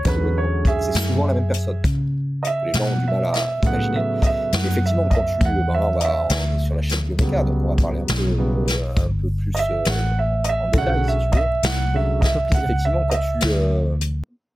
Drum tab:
HH |x-xx-xx-xx-x|x-xx-xx-xx-x|x-xx-xx-xx-x|x-xx-xx-xx-x|
SD |---o-----o-o|---o-----o-o|---o-o---o--|---o-o---o--|
BD |o-o---o-----|o-o--oo-----|o-o---o-----|o-o--oo-----|